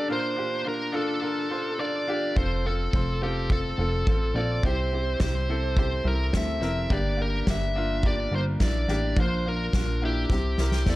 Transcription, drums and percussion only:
2.37 kick medium
2.93 kick medium
3.50 kick medium
4.07 kick medium
4.63 kick loud
5.20 kick medium
5.20 snare loud
5.77 kick loud
6.33 kick medium
6.33 snare medium
6.62 snare soft
6.90 kick loud
7.47 kick medium
7.47 snare loud
8.03 kick loud
8.60 kick medium
8.60 snare medium
8.88 snare soft
9.17 kick loud
9.73 kick medium
9.73 snare medium
10.30 kick loud
10.30 snare soft
10.58 snare medium
10.72 snare soft
10.86 kick medium
10.86 snare medium

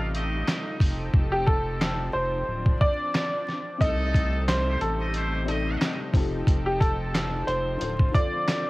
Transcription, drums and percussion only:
0.15 closed hi-hat medium
0.48 snare loud
0.48 clap medium
0.48 closed hi-hat medium
0.80 kick loud
0.80 open hi-hat medium
1.14 kick loud
1.48 kick loud
1.81 snare loud
1.81 clap medium
2.66 kick medium
2.81 kick loud
3.15 snare loud
3.15 clap medium
3.48 snare soft
3.81 kick loud
3.81 closed hi-hat medium
4.14 kick loud
4.14 closed hi-hat medium
4.48 snare loud
4.48 clap medium
4.48 closed hi-hat loud
4.81 closed hi-hat medium
5.14 closed hi-hat medium
5.48 closed hi-hat medium
5.82 snare loud
5.82 clap medium
5.82 closed hi-hat loud
6.14 kick loud
6.14 open hi-hat medium
6.47 kick loud
6.47 closed hi-hat loud
6.81 kick loud
6.81 closed hi-hat medium
7.15 snare loud
7.15 clap medium
7.15 closed hi-hat loud
7.48 closed hi-hat medium
7.81 closed hi-hat loud
7.99 kick medium
8.14 kick loud
8.14 closed hi-hat medium
8.48 snare loud
8.48 clap medium
8.48 closed hi-hat medium

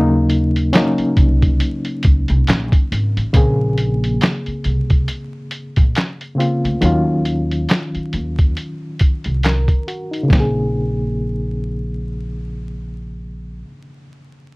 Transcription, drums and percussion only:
0.30 closed hi-hat medium
0.56 closed hi-hat soft
0.73 snare loud
0.73 clap medium
0.73 closed hi-hat medium
0.98 closed hi-hat soft
1.17 kick medium
1.17 closed hi-hat medium
1.42 kick medium
1.42 closed hi-hat soft
1.60 closed hi-hat medium
1.85 closed hi-hat soft
2.03 kick loud
2.03 closed hi-hat medium
2.28 closed hi-hat soft
2.47 snare loud
2.47 clap medium
2.47 closed hi-hat medium
2.72 kick medium
2.72 closed hi-hat soft
2.92 closed hi-hat medium
3.17 closed hi-hat soft
3.34 kick loud
3.34 closed hi-hat medium
3.78 closed hi-hat medium
4.04 closed hi-hat soft
4.21 snare loud
4.21 clap medium
4.21 closed hi-hat medium
4.46 closed hi-hat soft
4.64 closed hi-hat medium
4.90 kick medium
4.90 closed hi-hat soft
5.08 closed hi-hat medium
5.51 closed hi-hat medium
5.76 kick medium
5.76 closed hi-hat soft
5.95 snare medium
5.95 clap medium
5.95 closed hi-hat medium
6.21 closed hi-hat soft
6.40 closed hi-hat medium
6.65 closed hi-hat soft
6.82 closed hi-hat medium
7.25 closed hi-hat medium
7.51 closed hi-hat soft
7.69 snare loud
7.69 clap medium
7.69 closed hi-hat medium
7.95 closed hi-hat soft
8.13 closed hi-hat medium
8.39 kick medium
8.39 closed hi-hat soft
8.57 closed hi-hat medium
8.99 kick medium
8.99 closed hi-hat medium
9.24 closed hi-hat soft
9.43 snare medium
9.43 clap medium
9.43 closed hi-hat medium
9.68 kick medium
9.68 closed hi-hat soft
9.88 closed hi-hat medium
10.13 closed hi-hat soft
10.30 kick loud
10.30 snare loud

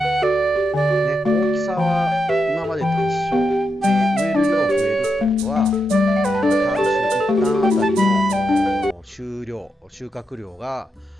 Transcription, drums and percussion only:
3.84 shaker medium
4.18 shaker medium
4.44 shaker soft
4.70 shaker soft
4.78 shaker medium
5.04 shaker medium
5.38 shaker medium
5.65 shaker medium
5.73 shaker soft
5.90 shaker medium
6.24 shaker medium
6.51 shaker soft
6.76 shaker soft
6.84 shaker soft
7.10 shaker medium
7.45 shaker medium
7.70 shaker soft
7.79 shaker soft
7.96 shaker medium
8.30 shaker medium
8.56 shaker soft
8.82 shaker soft

